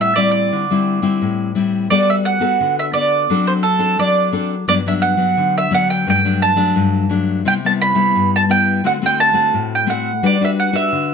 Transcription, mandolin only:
0.01 E5
0.16 D5
0.31 D5
1.90 D5
2.10 E5
2.25 F#5
2.79 E5
2.94 D5
3.47 C5
3.63 A4
4.00 D5
4.69 D5
4.88 E5
5.02 F#5
5.58 E5
5.75 F#5
5.90 G5
6.10 G5
6.42 A5
7.48 G5
7.66 A5
7.82 B5
8.36 A5
8.51 G5
8.86 F#5
9.06 G5
9.20 A5
9.75 G5
9.90 F#5
10.26 D5
10.45 E5
10.60 F#5
10.76 E5

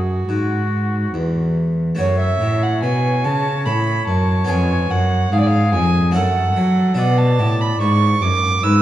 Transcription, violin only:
Already playing: F#4
1.99 C#5
2.20 E5
2.63 F#5
2.83 G#5
3.25 A5
3.65 B5
4.07 A5
4.50 G#5
4.91 F#5
5.33 F5
5.40 D5
5.47 F5
5.74 G#5
6.15 F#5
6.97 F#5
7.18 A5
7.61 B5
7.81 C#6
8.22 D6
8.63 E6

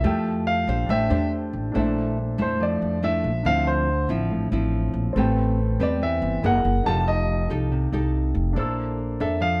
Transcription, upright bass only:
0.04 F2
0.67 A#1
0.89 A1
1.10 E2
1.53 A1
1.75 A#1
2.39 F2
2.82 F2
3.24 A#1
3.45 D2
4.09 A1
4.52 A1
4.94 A#1
5.16 A1
5.80 E2
6.22 G1
6.44 F#1
6.65 F#1
6.86 F1
7.50 C2
7.92 C2
8.35 F1
8.56 A#1
9.20 F2

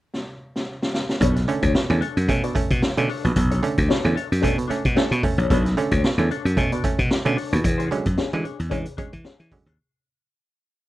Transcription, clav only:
1.21 B2
1.36 A3 C#4
1.48 D3 A3 C#4
1.75 B2
1.90 D3 A3 C#4
2.02 A3 C#4
2.29 A3 C#4
2.44 B2
2.55 A3 C#4
2.97 D3 A3 C#4
3.25 B2
3.37 B2
3.51 A3 C#4
3.63 D3 A3 C#4
3.90 B2
4.05 D3 A3 C#4
4.16 A3 C#4
4.43 A3 C#4
4.58 B2
4.70 A3 C#4
4.97 A3 C#4
5.12 B2
5.23 A3 C#4
5.51 B2
5.65 A3 C#4
5.77 D3 A3 C#4
6.04 B2
6.18 D3 A3 C#4
6.31 A3 C#4
6.57 A3 C#4
6.73 B2
6.84 A3 C#4
7.25 D3 A3 C#4
7.53 B2
7.80 G#3 C#4
7.91 D3 F#3 G#3 C#4
8.33 D3 F#3 G#3 C#4
8.45 G#3 C#4
8.71 G#3 C#4
8.98 G#3 C#4
9.52 D3 F#3 G#3 C#4
9.67 G#3 C#4

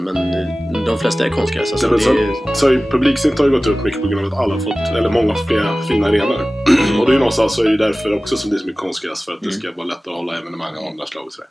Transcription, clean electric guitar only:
0.16 E5
0.75 B4
0.89 C#5
1.04 B4
1.32 G#4
1.47 A4
1.59 G#4
2.03 B4
2.17 B4
2.47 C#5
3.05 C#5
4.71 F#5
4.76 E5
5.35 B4
5.49 C#5
5.64 B4
5.91 G#4
6.19 C#5
6.78 B4
7.06 C#5
7.66 E5
7.95 D#5

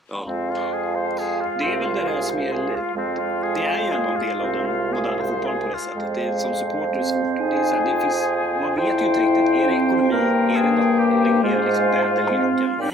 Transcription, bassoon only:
0.28 F2
1.65 C2
2.96 F2
4.40 C2
5.96 F2
8.76 F2
10.13 G2
11.43 G#2
12.79 A#2

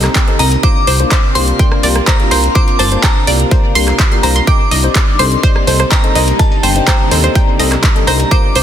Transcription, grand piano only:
0.28 C4 D#4 G4 A4
0.39 C4 D#4 G4 A#4
0.63 A#3 D4 F4 A#4
1.00 A#3 D4 F4 C5
1.35 A#3 D4 F4 G4
1.59 A#3 D4 F4 D5
1.83 A#3 D4 F4 G4
2.20 A#3 D4 F4 G4
2.31 A#3 D4 F4 A#4
2.55 A#3 D4 F4 A#4
2.92 A#3 D4 F4 C5
3.27 A#3 D4 F4 G4
3.51 A#3 D4 F4 D5
3.75 A#3 D4 F4 G4
4.12 A#3 D4 F4 G4
4.23 A#3 D4 F4 A#4
4.47 C4 D#4 A#4
4.84 C4 D#4 G4 C5
5.19 C4 D#4 G4 A4
5.43 C4 D#4 G4 D5
5.67 C4 D#4 G4 A4
6.04 C4 D#4 G4 A4
6.15 C4 D#4 G4 A#4
6.39 C4 D#4 G4 A#4
6.76 C4 D#4 G4 C5
7.11 C4 D#4 G4 A4
7.35 C4 D#4 G4 D5
7.59 C4 D#4 G4 A4
7.96 C4 D#4 G4 A4
8.07 C4 D#4 A#4
8.31 A#3 D4 F4 A#4

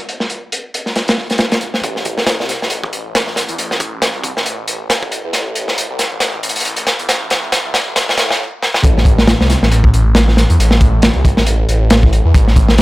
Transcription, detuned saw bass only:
1.84 A1
2.40 C2
2.62 A1
2.93 A1
3.49 E2
3.58 A1
4.15 C2
4.37 A1
4.68 A1
5.24 E2
5.34 A1
5.90 C2
6.12 A1
6.43 A1
7.00 E2
7.09 A1
7.65 C2
7.87 A1
8.18 A2
8.84 A1
9.40 C2
9.62 A1
9.94 A1
10.50 E2
10.59 A1
11.16 C2
11.38 A1
11.69 A1
12.25 E2
12.34 A1

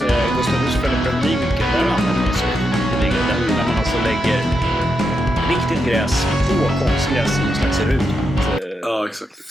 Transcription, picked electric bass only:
0.09 E1
0.29 E1
0.47 E1
0.65 E1
0.85 B1
1.03 E1
1.22 E1
1.41 E1
1.60 B1
1.78 B1
1.97 B1
2.16 B1
2.36 B1
2.53 B1
2.73 B1
2.91 B1
3.11 E1
3.29 E1
3.48 E1
3.67 E1
3.86 B1
4.04 E1
4.24 E1
4.42 E1
4.61 E1
4.80 E1
4.99 E1
5.18 E1
5.37 E1
5.56 E1
5.74 E1
5.93 E1
6.12 F#1
6.30 F#1
6.49 F#1
6.87 F#1
7.06 F#1
7.25 F#1
7.44 C#2
7.62 F#1
8.00 B1
8.37 F#1

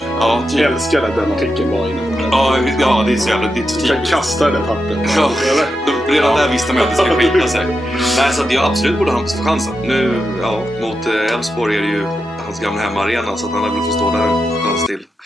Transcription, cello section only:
Already playing: C#4
0.30 B3
0.67 E4
1.04 C#4
1.41 D#4
1.49 C#4
1.58 B3
1.67 C#4
1.76 A#3
2.13 A3
2.85 G#3
3.21 F#3
4.28 G#3
5.33 G#4
5.86 F#4
6.03 G#4
6.39 F#4
7.47 B3
8.58 G#3
9.73 A3
10.32 G#3
10.52 F#3
10.93 E3
14.56 E4

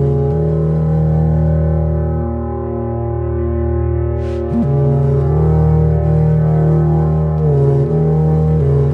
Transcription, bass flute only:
Already playing: C#3
0.32 D#3
4.50 C#3 A#3
4.63 C#3
5.21 D#3
6.01 D#3
7.39 C#3
7.87 D#3
8.60 C#3

